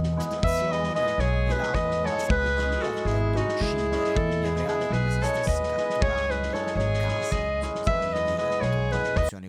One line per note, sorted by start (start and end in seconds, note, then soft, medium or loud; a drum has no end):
0.00 0.19 E2 loud
0.00 0.15 G#3 medium
0.00 snare soft
0.16 0.48 G#3 medium
0.16 0.38 B3 medium
0.16 0.38 E4 medium
0.16 0.39 G#4 medium
0.16 snare soft
0.31 snare soft
0.42 0.88 E2 medium
0.42 0.72 B4 loud
0.42 0.74 E5 loud
0.42 kick loud
0.58 snare soft
0.70 0.93 G#3 medium
0.70 0.91 B3 soft
0.70 0.91 E4 soft
0.70 0.91 G#4 medium
0.70 0.95 B4 medium
0.70 0.95 D#5 loud
0.70 snare soft
0.83 snare soft
0.94 1.46 G#3 medium
0.94 1.15 B3 medium
0.94 1.15 E4 medium
0.94 1.15 G#4 medium
0.94 1.22 B4 medium
0.94 1.22 D#5 loud
0.94 snare soft
1.07 snare soft
1.18 1.51 B1 medium
1.18 1.50 G#4 medium
1.18 1.53 C#5 medium
1.18 snare soft
1.48 2.02 G#3 soft
1.48 1.69 B3 soft
1.48 1.70 E4 medium
1.48 1.70 G#4 medium
1.48 1.76 G#4 medium
1.48 1.76 B4 loud
1.48 snare soft
1.63 snare soft
1.73 2.07 E2 loud
1.73 2.06 B4 medium
1.73 2.08 D#5 loud
1.73 kick medium
1.73 snare soft
1.91 snare soft
2.03 2.35 G#3 medium
2.03 2.25 B3 medium
2.03 2.25 E4 medium
2.03 2.25 G#4 medium
2.03 2.28 A4 medium
2.03 2.30 C#5 medium
2.03 snare soft
2.18 snare soft
2.29 2.75 C#2 medium
2.29 2.82 G#4 medium
2.29 2.84 B4 loud
2.29 kick loud
2.45 snare soft
2.56 2.80 G#3 medium
2.56 2.77 C#4 medium
2.56 2.77 E4 medium
2.56 2.78 G#4 medium
2.56 snare soft
2.71 snare soft
2.81 3.34 G#3 medium
2.81 3.01 C#4 medium
2.81 3.02 E4 medium
2.81 3.08 F#4 medium
2.81 3.02 G#4 medium
2.81 3.07 A4 loud
2.81 snare soft
2.96 snare soft
3.05 3.38 G#1 loud
3.05 3.38 E4 medium
3.05 3.38 G#4 medium
3.05 snare soft
3.35 3.90 G#3 soft
3.35 3.56 C#4 soft
3.35 3.62 D#4 medium
3.35 3.57 E4 soft
3.35 3.63 F#4 medium
3.35 3.57 G#4 medium
3.35 snare soft
3.49 snare soft
3.60 3.94 C#2 loud
3.60 4.17 E4 medium
3.60 4.18 G#4 loud
3.60 kick medium
3.60 snare soft
3.77 snare soft
3.91 4.21 G#3 medium
3.91 4.12 C#4 medium
3.91 4.12 E4 medium
3.91 4.12 G#4 medium
3.91 snare soft
4.04 snare soft
4.15 4.61 E2 medium
4.15 4.43 E4 medium
4.15 4.45 A4 loud
4.15 kick medium
4.31 snare soft
4.43 4.66 G#3 soft
4.43 4.63 B3 soft
4.43 4.66 E4 medium
4.43 4.64 E4 soft
4.43 4.68 G#4 medium
4.43 4.64 G#4 medium
4.43 snare soft
4.56 snare soft
4.67 5.20 G#3 medium
4.67 4.87 B3 medium
4.67 4.94 E4 medium
4.67 4.88 E4 medium
4.67 4.94 G#4 loud
4.67 4.88 G#4 medium
4.67 snare soft
4.80 snare soft
4.90 5.24 B1 medium
4.90 5.23 G#4 medium
4.90 5.25 B4 medium
4.90 snare soft
5.21 5.76 G#3 medium
5.21 5.42 B3 soft
5.21 5.43 E4 soft
5.21 5.43 G#4 medium
5.21 5.46 A4 medium
5.21 5.48 C#5 loud
5.21 snare soft
5.35 snare soft
5.46 5.79 D#2 medium
5.46 6.02 B4 medium
5.46 6.04 D#5 loud
5.46 kick medium
5.46 snare soft
5.63 snare soft
5.77 6.07 G#3 medium
5.77 5.98 B3 medium
5.77 5.98 E4 medium
5.77 5.98 G#4 medium
5.77 snare soft
5.90 snare soft
6.01 6.47 C#2 medium
6.01 6.30 G#4 medium
6.01 6.32 C#5 loud
6.01 kick loud
6.17 snare soft
6.28 6.51 G#3 medium
6.28 6.49 C#4 soft
6.28 6.49 E4 medium
6.28 6.54 G#4 medium
6.28 6.49 G#4 medium
6.28 6.55 B4 medium
6.28 snare soft
6.43 snare soft
6.52 7.06 G#3 medium
6.52 6.73 C#4 medium
6.52 6.73 E4 medium
6.52 6.73 G#4 medium
6.52 6.75 A4 medium
6.52 6.76 C#5 medium
6.52 snare soft
6.67 snare soft
6.75 7.09 G#1 medium
6.75 7.31 G#4 medium
6.75 7.33 C#5 medium
6.75 snare soft
6.94 snare soft
7.07 7.61 G#3 medium
7.07 7.28 C#4 soft
7.07 7.28 E4 medium
7.07 7.28 G#4 medium
7.07 snare soft
7.21 snare soft
7.31 7.65 C#2 medium
7.31 7.62 G#4 medium
7.31 7.62 D#5 medium
7.31 kick medium
7.31 snare soft
7.62 7.92 G#3 medium
7.62 7.82 C#4 soft
7.62 7.83 E4 medium
7.62 7.83 G#4 medium
7.62 snare soft
7.75 snare soft
7.86 8.32 E2 medium
7.86 8.13 B4 medium
7.86 8.15 E5 loud
7.86 kick loud
8.01 snare soft
8.13 8.37 G#3 soft
8.13 8.34 B3 soft
8.13 8.35 E4 medium
8.13 8.35 G#4 medium
8.13 8.37 B4 medium
8.13 8.38 D#5 loud
8.13 snare soft
8.26 snare soft
8.38 8.91 G#3 medium
8.38 8.58 B3 medium
8.38 8.58 E4 medium
8.38 8.59 G#4 medium
8.38 8.64 B4 medium
8.38 8.62 D#5 loud
8.38 snare soft
8.50 snare soft
8.61 8.94 B1 medium
8.61 8.92 G#4 medium
8.61 8.93 C#5 medium
8.61 snare soft
8.92 9.29 G#3 soft
8.92 9.13 B3 soft
8.92 9.13 E4 medium
8.92 9.18 G#4 medium
8.92 9.13 G#4 medium
8.92 9.19 B4 loud
8.92 snare soft
9.04 snare soft
9.16 9.29 D#2 loud
9.16 9.29 B4 medium
9.16 9.29 D#5 loud
9.16 kick medium
9.16 snare soft